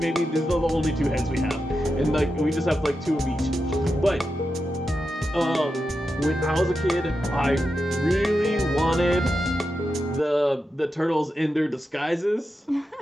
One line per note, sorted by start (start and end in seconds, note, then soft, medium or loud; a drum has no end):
0.00 10.20 C3 medium
0.00 7.57 F3 medium
0.00 7.58 A#3 medium
0.00 7.58 D#4 medium
0.00 10.20 G5 medium
0.00 closed hi-hat soft
0.00 cabasa soft
0.16 0.33 F4 medium
0.16 cross-stick loud
0.16 closed hi-hat medium
0.16 cabasa soft
0.35 0.49 A#4 medium
0.35 closed hi-hat soft
0.35 cabasa soft
0.50 0.79 F1 medium
0.50 kick medium
0.50 cabasa medium
0.69 closed hi-hat soft
0.69 mid tom medium
0.69 cabasa soft
0.83 1.65 A#1 medium
0.83 closed hi-hat medium
0.83 cabasa soft
1.04 cabasa soft
1.17 closed hi-hat soft
1.17 mid tom medium
1.17 cabasa medium
1.36 1.49 C4 medium
1.36 closed hi-hat soft
1.36 cabasa soft
1.51 1.68 F4 medium
1.51 cross-stick loud
1.51 closed hi-hat medium
1.51 cabasa medium
1.70 2.14 F1 loud
1.70 1.84 G#4 medium
1.85 frame drum medium
1.85 cabasa medium
2.04 frame drum medium
2.04 cabasa soft
2.18 3.00 F2 loud
2.18 2.36 F4 medium
2.18 kick loud
2.18 closed hi-hat medium
2.18 cabasa soft
2.38 2.51 A#4 medium
2.38 cabasa soft
2.52 closed hi-hat soft
2.52 cabasa medium
2.71 kick loud
2.71 closed hi-hat soft
2.71 cabasa soft
2.86 cross-stick loud
2.86 closed hi-hat medium
2.86 cabasa soft
3.05 closed hi-hat soft
3.05 frame drum medium
3.05 cabasa soft
3.19 3.87 C2 medium
3.19 closed hi-hat soft
3.19 cabasa medium
3.39 3.52 C4 medium
3.39 closed hi-hat soft
3.39 mid tom medium
3.39 cabasa soft
3.53 3.71 F4 medium
3.53 closed hi-hat medium
3.53 cabasa soft
3.72 3.86 G#4 medium
3.72 cross-stick soft
3.72 mid tom medium
3.72 cabasa soft
3.87 4.84 F2 medium
3.87 kick loud
3.87 closed hi-hat soft
3.87 mid tom medium
3.87 frame drum medium
3.87 cabasa medium
4.06 kick medium
4.06 closed hi-hat soft
4.06 cabasa soft
4.20 4.38 F4 medium
4.20 cross-stick loud
4.20 closed hi-hat medium
4.20 cabasa soft
4.39 4.53 A#4 medium
4.55 cabasa medium
4.74 cabasa soft
4.88 5.04 D#2 loud
4.88 5.57 D#5 loud
4.88 kick loud
4.88 closed hi-hat medium
4.88 cabasa soft
5.08 cabasa soft
5.22 kick loud
5.22 closed hi-hat soft
5.22 cabasa medium
5.41 5.54 C4 medium
5.41 closed hi-hat soft
5.41 cabasa soft
5.55 5.73 F4 medium
5.55 6.22 D5 medium
5.55 cross-stick loud
5.55 closed hi-hat medium
5.55 cabasa soft
5.74 5.88 G4 medium
5.74 closed hi-hat soft
5.74 cabasa soft
5.89 6.18 A#1 medium
5.89 kick medium
5.89 cabasa medium
6.08 closed hi-hat soft
6.08 mid tom medium
6.08 cabasa soft
6.22 7.05 D#2 medium
6.22 6.40 F4 medium
6.22 6.72 C5 medium
6.22 closed hi-hat medium
6.22 cabasa soft
6.42 6.56 A#4 medium
6.42 cabasa soft
6.56 closed hi-hat soft
6.56 mid tom medium
6.56 cabasa medium
6.75 6.89 A#4 medium
6.75 closed hi-hat soft
6.75 cabasa soft
6.90 7.58 A#4 medium
6.90 cross-stick loud
6.90 closed hi-hat medium
6.90 cabasa soft
7.09 7.58 A#1 loud
7.23 frame drum loud
7.23 cabasa medium
7.43 7.56 C4 medium
7.43 frame drum medium
7.43 cabasa soft
7.57 8.40 F2 loud
7.57 7.75 F4 medium
7.57 7.67 C5 loud
7.57 kick loud
7.57 closed hi-hat medium
7.57 cabasa soft
7.66 7.75 A#4 medium
7.73 7.90 G#4 medium
7.73 8.26 C5 loud
7.78 cabasa soft
7.90 10.20 F3 medium
7.90 closed hi-hat soft
7.90 cabasa medium
8.11 10.20 A#3 medium
8.11 kick medium
8.11 closed hi-hat soft
8.11 cabasa soft
8.19 10.20 D#4 medium
8.24 8.42 F4 medium
8.24 8.91 D#5 loud
8.24 cross-stick loud
8.24 closed hi-hat medium
8.24 cabasa soft
8.44 8.58 A#4 medium
8.44 closed hi-hat soft
8.44 frame drum medium
8.44 cabasa soft
8.59 9.26 C2 medium
8.59 closed hi-hat soft
8.59 cabasa medium
8.78 closed hi-hat soft
8.78 mid tom medium
8.78 cabasa soft
8.92 9.89 F5 loud
8.92 closed hi-hat medium
8.92 cabasa soft
9.12 cross-stick soft
9.12 mid tom medium
9.12 cabasa soft
9.26 10.20 F2 medium
9.26 kick loud
9.26 closed hi-hat soft
9.26 mid tom medium
9.26 frame drum loud
9.26 cabasa medium
9.46 9.58 C4 medium
9.46 kick medium
9.46 closed hi-hat soft
9.46 cabasa soft
9.60 9.77 F4 medium
9.60 cross-stick loud
9.60 closed hi-hat medium
9.60 cabasa soft
9.79 9.93 G#4 medium
9.95 cabasa medium
10.14 cabasa soft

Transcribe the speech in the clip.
Maybe these are the only two heads we have, and like we just have like two of each. But um, when I was a kid, I really wanted the the turtles in their disguises,